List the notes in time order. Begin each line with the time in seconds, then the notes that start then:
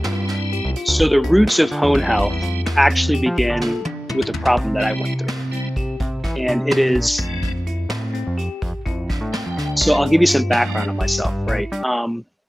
0.04 G2 G3 C4 E4 F4, snare, closed hi-hat
0.28 D4, snare, closed hi-hat
0.52 G4, closed hi-hat
0.64 C2
0.76 F4, closed hi-hat
0.88 D2
1.00 A4, kick, closed hi-hat
1.24 C2 D4, closed hi-hat
1.47 F4, snare, closed hi-hat
1.71 D3, closed hi-hat
1.83 E2
1.94 F2 G3 C4 E4, kick, closed hi-hat
2.19 kick, closed hi-hat
2.30 E2
2.42 F2 F4, closed hi-hat
2.66 E2 E4, snare, closed hi-hat
2.89 C4, closed hi-hat
3.14 G4, closed hi-hat
3.26 F3
3.37 F4, kick, closed hi-hat
3.50 D3
3.61 A4, snare
3.85 D4, high tom
4.09 E4, mid tom
4.22 mid tom
4.34 floor tom
4.45 floor tom
4.57 C3 C4, kick, closed hi-hat
4.80 G3 C4 E4, closed hi-hat
5.05 E4, closed hi-hat
5.28 C4, snare, closed hi-hat
5.51 G3 C4 E4, closed hi-hat
5.76 G4, kick, closed hi-hat
6.00 C3, kick, closed hi-hat
6.24 E3 E4, kick, snare, closed hi-hat
6.48 C3 D4, closed hi-hat
6.71 C4, snare, closed hi-hat
6.95 A#2 D4, kick, closed hi-hat
7.18 F2 E3 A3 C4 D4, kick, closed hi-hat
7.43 kick, snare, closed hi-hat
7.67 E4, closed hi-hat
7.89 A2 C4, snare, closed hi-hat
8.14 C4, closed hi-hat
8.27 F2
8.38 G4, closed hi-hat
8.62 F2, kick, closed hi-hat
8.86 F2 E4, kick, closed hi-hat
9.10 D4, kick, snare, closed hi-hat
9.21 A2
9.33 C4 G5, snare, closed hi-hat
9.46 F2
9.57 D2 D4, snare, closed hi-hat
9.81 G2 F3 A#3 D4, kick, closed hi-hat
10.05 closed hi-hat
10.29 F4, closed hi-hat
10.51 F3 A#3 D4, snare, closed hi-hat
10.77 D4, closed hi-hat
11.00 G4, kick, closed hi-hat
11.25 G2, kick, closed hi-hat
11.48 A#2 E4, kick, closed hi-hat
11.72 G3 D4, closed hi-hat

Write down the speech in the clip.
So the roots of hone health actually begin with a problem that i went through. And it is so i'll give you some background on myself right? Um,